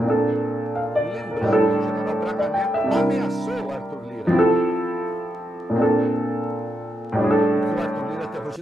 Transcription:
0, 0, Header, 1, 2, 480
1, 0, Start_track
1, 0, Tempo, 714286
1, 25, Time_signature, 4, 2, 24, 8
1, 5753, End_track
2, 0, Start_track
2, 0, Title_t, "Upright piano"
2, 0, Program_c, 0, 0
2, 0, Control_c, 0, 64, 127
2, 0, Note_on_c, 0, 46, 58
2, 7, Note_on_c, 0, 58, 55
2, 27, Note_on_c, 0, 60, 51
2, 34, Control_c, 0, 64, 0
2, 46, Note_on_c, 0, 62, 50
2, 65, Note_on_c, 0, 69, 65
2, 167, Control_c, 0, 64, 127
2, 506, Note_on_c, 0, 77, 57
2, 516, Note_off_c, 0, 69, 0
2, 634, Note_off_c, 0, 77, 0
2, 640, Note_on_c, 0, 74, 69
2, 868, Note_off_c, 0, 74, 0
2, 881, Note_on_c, 0, 70, 53
2, 946, Note_off_c, 0, 46, 0
2, 949, Note_on_c, 0, 45, 66
2, 957, Note_off_c, 0, 58, 0
2, 967, Note_off_c, 0, 60, 0
2, 967, Note_on_c, 0, 55, 62
2, 976, Note_off_c, 0, 62, 0
2, 986, Note_on_c, 0, 62, 62
2, 992, Control_c, 0, 64, 0
2, 1007, Note_on_c, 0, 64, 65
2, 1026, Note_on_c, 0, 69, 79
2, 1109, Note_off_c, 0, 70, 0
2, 1111, Control_c, 0, 64, 127
2, 1603, Note_on_c, 0, 74, 54
2, 1702, Note_off_c, 0, 74, 0
2, 1705, Note_on_c, 0, 79, 62
2, 1833, Note_off_c, 0, 79, 0
2, 1842, Note_on_c, 0, 76, 66
2, 1907, Note_off_c, 0, 45, 0
2, 1908, Note_on_c, 0, 48, 58
2, 1917, Note_off_c, 0, 55, 0
2, 1926, Note_off_c, 0, 62, 0
2, 1928, Note_on_c, 0, 55, 59
2, 1937, Note_off_c, 0, 64, 0
2, 1947, Note_off_c, 0, 69, 0
2, 1948, Note_on_c, 0, 62, 55
2, 1954, Control_c, 0, 64, 0
2, 1967, Note_on_c, 0, 64, 55
2, 1986, Note_on_c, 0, 70, 69
2, 2069, Note_off_c, 0, 76, 0
2, 2089, Control_c, 0, 64, 127
2, 2867, Note_off_c, 0, 48, 0
2, 2869, Note_on_c, 0, 53, 73
2, 2877, Note_off_c, 0, 55, 0
2, 2888, Note_off_c, 0, 62, 0
2, 2890, Note_on_c, 0, 60, 64
2, 2897, Note_off_c, 0, 64, 0
2, 2907, Note_off_c, 0, 70, 0
2, 2909, Note_on_c, 0, 64, 64
2, 2915, Control_c, 0, 64, 0
2, 2929, Note_on_c, 0, 67, 58
2, 2948, Note_on_c, 0, 69, 77
2, 3025, Control_c, 0, 64, 127
2, 3827, Note_off_c, 0, 53, 0
2, 3828, Note_on_c, 0, 46, 61
2, 3838, Note_off_c, 0, 60, 0
2, 3848, Note_off_c, 0, 64, 0
2, 3848, Note_on_c, 0, 58, 57
2, 3858, Note_off_c, 0, 67, 0
2, 3868, Note_off_c, 0, 69, 0
2, 3869, Note_on_c, 0, 60, 61
2, 3874, Control_c, 0, 64, 0
2, 3887, Note_on_c, 0, 62, 57
2, 3908, Note_on_c, 0, 69, 72
2, 4003, Control_c, 0, 64, 127
2, 4787, Note_off_c, 0, 46, 0
2, 4788, Note_on_c, 0, 45, 74
2, 4797, Note_off_c, 0, 58, 0
2, 4807, Note_on_c, 0, 55, 66
2, 4808, Note_off_c, 0, 60, 0
2, 4816, Note_off_c, 0, 62, 0
2, 4827, Note_on_c, 0, 62, 69
2, 4828, Note_off_c, 0, 69, 0
2, 4833, Control_c, 0, 64, 0
2, 4847, Note_on_c, 0, 64, 59
2, 4866, Note_on_c, 0, 68, 66
2, 4895, Note_off_c, 0, 68, 0
2, 4910, Note_on_c, 0, 69, 75
2, 4949, Control_c, 0, 64, 127
2, 5747, Note_off_c, 0, 45, 0
2, 5753, Note_off_c, 0, 55, 0
2, 5753, Note_off_c, 0, 62, 0
2, 5753, Note_off_c, 0, 64, 0
2, 5753, Note_off_c, 0, 69, 0
2, 5753, End_track
0, 0, End_of_file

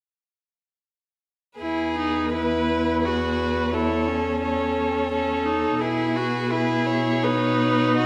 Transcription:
0, 0, Header, 1, 5, 480
1, 0, Start_track
1, 0, Key_signature, 4, "major"
1, 0, Tempo, 750939
1, 1018, Time_signature, 3, 2, 24, 8
1, 1491, Tempo, 696056
1, 4371, Tempo, 729040
1, 5390, End_track
2, 0, Start_track
2, 0, Title_t, "Violin"
2, 0, Program_c, 0, 40
2, 1016, Note_on_c, 0, 71, 28
2, 1948, Note_off_c, 0, 71, 0
2, 1978, Note_on_c, 0, 68, 28
2, 2444, Note_off_c, 0, 68, 0
2, 2455, Note_on_c, 0, 73, 31
2, 2924, Note_off_c, 0, 73, 0
2, 2938, Note_on_c, 0, 73, 31
2, 3868, Note_off_c, 0, 73, 0
2, 3896, Note_on_c, 0, 71, 32
2, 4365, Note_off_c, 0, 71, 0
2, 4373, Note_on_c, 0, 71, 38
2, 4605, Note_on_c, 0, 73, 37
2, 4615, Note_off_c, 0, 71, 0
2, 5329, Note_off_c, 0, 73, 0
2, 5336, Note_on_c, 0, 75, 39
2, 5390, Note_off_c, 0, 75, 0
2, 5390, End_track
3, 0, Start_track
3, 0, Title_t, "Violin"
3, 0, Program_c, 1, 40
3, 1019, Note_on_c, 1, 68, 25
3, 1466, Note_off_c, 1, 68, 0
3, 1492, Note_on_c, 1, 71, 29
3, 1967, Note_off_c, 1, 71, 0
3, 1981, Note_on_c, 1, 71, 25
3, 2456, Note_on_c, 1, 69, 26
3, 2466, Note_off_c, 1, 71, 0
3, 2925, Note_off_c, 1, 69, 0
3, 2930, Note_on_c, 1, 69, 29
3, 3394, Note_off_c, 1, 69, 0
3, 3414, Note_on_c, 1, 69, 30
3, 3889, Note_on_c, 1, 68, 30
3, 3899, Note_off_c, 1, 69, 0
3, 4368, Note_off_c, 1, 68, 0
3, 4372, Note_on_c, 1, 68, 36
3, 4854, Note_on_c, 1, 71, 34
3, 4864, Note_off_c, 1, 68, 0
3, 5332, Note_off_c, 1, 71, 0
3, 5336, Note_on_c, 1, 66, 32
3, 5390, Note_off_c, 1, 66, 0
3, 5390, End_track
4, 0, Start_track
4, 0, Title_t, "Viola"
4, 0, Program_c, 2, 41
4, 1019, Note_on_c, 2, 64, 29
4, 1241, Note_off_c, 2, 64, 0
4, 1263, Note_on_c, 2, 63, 28
4, 1489, Note_off_c, 2, 63, 0
4, 1496, Note_on_c, 2, 64, 28
4, 1985, Note_on_c, 2, 66, 27
4, 1996, Note_off_c, 2, 64, 0
4, 2447, Note_off_c, 2, 66, 0
4, 2451, Note_on_c, 2, 64, 31
4, 2700, Note_on_c, 2, 61, 29
4, 2711, Note_off_c, 2, 64, 0
4, 3408, Note_off_c, 2, 61, 0
4, 3412, Note_on_c, 2, 61, 34
4, 3645, Note_on_c, 2, 63, 34
4, 3655, Note_off_c, 2, 61, 0
4, 3884, Note_on_c, 2, 64, 35
4, 3894, Note_off_c, 2, 63, 0
4, 4132, Note_on_c, 2, 66, 34
4, 4142, Note_off_c, 2, 64, 0
4, 4370, Note_on_c, 2, 64, 34
4, 4380, Note_off_c, 2, 66, 0
4, 4849, Note_on_c, 2, 63, 40
4, 4859, Note_off_c, 2, 64, 0
4, 5390, Note_off_c, 2, 63, 0
4, 5390, End_track
5, 0, Start_track
5, 0, Title_t, "Cello"
5, 0, Program_c, 3, 42
5, 1021, Note_on_c, 3, 40, 27
5, 3859, Note_off_c, 3, 40, 0
5, 3886, Note_on_c, 3, 47, 33
5, 5390, Note_off_c, 3, 47, 0
5, 5390, End_track
0, 0, End_of_file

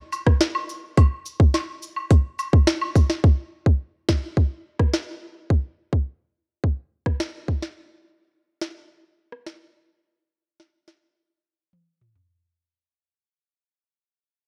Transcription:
0, 0, Header, 1, 2, 480
1, 0, Start_track
1, 0, Tempo, 566038
1, 827, Time_signature, 4, 2, 24, 8
1, 12271, End_track
2, 0, Start_track
2, 0, Title_t, "Drums"
2, 107, Note_on_c, 9, 69, 75
2, 107, Note_on_c, 9, 76, 77
2, 192, Note_off_c, 9, 69, 0
2, 192, Note_off_c, 9, 76, 0
2, 227, Note_on_c, 9, 36, 92
2, 227, Note_on_c, 9, 37, 94
2, 311, Note_off_c, 9, 37, 0
2, 312, Note_off_c, 9, 36, 0
2, 346, Note_on_c, 9, 38, 124
2, 346, Note_on_c, 9, 42, 82
2, 431, Note_off_c, 9, 38, 0
2, 431, Note_off_c, 9, 42, 0
2, 466, Note_on_c, 9, 76, 83
2, 551, Note_off_c, 9, 76, 0
2, 587, Note_on_c, 9, 69, 77
2, 672, Note_off_c, 9, 69, 0
2, 826, Note_on_c, 9, 42, 73
2, 827, Note_on_c, 9, 36, 118
2, 827, Note_on_c, 9, 76, 82
2, 911, Note_off_c, 9, 42, 0
2, 912, Note_off_c, 9, 36, 0
2, 912, Note_off_c, 9, 76, 0
2, 1066, Note_on_c, 9, 69, 82
2, 1150, Note_off_c, 9, 69, 0
2, 1186, Note_on_c, 9, 36, 99
2, 1271, Note_off_c, 9, 36, 0
2, 1307, Note_on_c, 9, 38, 73
2, 1307, Note_on_c, 9, 76, 74
2, 1309, Note_on_c, 9, 42, 86
2, 1391, Note_off_c, 9, 38, 0
2, 1392, Note_off_c, 9, 76, 0
2, 1393, Note_off_c, 9, 42, 0
2, 1546, Note_on_c, 9, 69, 84
2, 1630, Note_off_c, 9, 69, 0
2, 1665, Note_on_c, 9, 76, 69
2, 1750, Note_off_c, 9, 76, 0
2, 1785, Note_on_c, 9, 42, 87
2, 1786, Note_on_c, 9, 36, 104
2, 1870, Note_off_c, 9, 42, 0
2, 1871, Note_off_c, 9, 36, 0
2, 2026, Note_on_c, 9, 69, 75
2, 2026, Note_on_c, 9, 76, 76
2, 2111, Note_off_c, 9, 69, 0
2, 2111, Note_off_c, 9, 76, 0
2, 2147, Note_on_c, 9, 36, 93
2, 2231, Note_off_c, 9, 36, 0
2, 2265, Note_on_c, 9, 38, 123
2, 2265, Note_on_c, 9, 42, 81
2, 2350, Note_off_c, 9, 38, 0
2, 2350, Note_off_c, 9, 42, 0
2, 2386, Note_on_c, 9, 76, 81
2, 2471, Note_off_c, 9, 76, 0
2, 2506, Note_on_c, 9, 36, 88
2, 2506, Note_on_c, 9, 69, 77
2, 2591, Note_off_c, 9, 36, 0
2, 2591, Note_off_c, 9, 69, 0
2, 2626, Note_on_c, 9, 38, 71
2, 2711, Note_off_c, 9, 38, 0
2, 2747, Note_on_c, 9, 36, 112
2, 2832, Note_off_c, 9, 36, 0
2, 3106, Note_on_c, 9, 36, 90
2, 3191, Note_off_c, 9, 36, 0
2, 3466, Note_on_c, 9, 36, 86
2, 3466, Note_on_c, 9, 38, 105
2, 3550, Note_off_c, 9, 38, 0
2, 3551, Note_off_c, 9, 36, 0
2, 3706, Note_on_c, 9, 36, 94
2, 3791, Note_off_c, 9, 36, 0
2, 4066, Note_on_c, 9, 37, 86
2, 4067, Note_on_c, 9, 36, 85
2, 4151, Note_off_c, 9, 37, 0
2, 4152, Note_off_c, 9, 36, 0
2, 4185, Note_on_c, 9, 38, 122
2, 4270, Note_off_c, 9, 38, 0
2, 4667, Note_on_c, 9, 36, 108
2, 4752, Note_off_c, 9, 36, 0
2, 5026, Note_on_c, 9, 36, 90
2, 5111, Note_off_c, 9, 36, 0
2, 5627, Note_on_c, 9, 36, 97
2, 5712, Note_off_c, 9, 36, 0
2, 5987, Note_on_c, 9, 37, 84
2, 5988, Note_on_c, 9, 36, 87
2, 6072, Note_off_c, 9, 36, 0
2, 6072, Note_off_c, 9, 37, 0
2, 6106, Note_on_c, 9, 38, 116
2, 6191, Note_off_c, 9, 38, 0
2, 6347, Note_on_c, 9, 36, 87
2, 6431, Note_off_c, 9, 36, 0
2, 6466, Note_on_c, 9, 38, 63
2, 6551, Note_off_c, 9, 38, 0
2, 7305, Note_on_c, 9, 38, 99
2, 7390, Note_off_c, 9, 38, 0
2, 7907, Note_on_c, 9, 37, 85
2, 7991, Note_off_c, 9, 37, 0
2, 8026, Note_on_c, 9, 38, 114
2, 8111, Note_off_c, 9, 38, 0
2, 8988, Note_on_c, 9, 38, 64
2, 9072, Note_off_c, 9, 38, 0
2, 9226, Note_on_c, 9, 38, 98
2, 9310, Note_off_c, 9, 38, 0
2, 9948, Note_on_c, 9, 48, 54
2, 10033, Note_off_c, 9, 48, 0
2, 10188, Note_on_c, 9, 45, 88
2, 10273, Note_off_c, 9, 45, 0
2, 10308, Note_on_c, 9, 43, 83
2, 10393, Note_off_c, 9, 43, 0
2, 12271, End_track
0, 0, End_of_file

